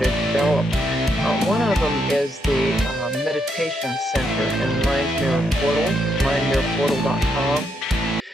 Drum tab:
RD |xxxxxxxx|xxxxxxxx|xxxxxxxx|
SD |----o---|----o---|----o---|
BD |o-oo-o-o|o---o-o-|o-oo-o-o|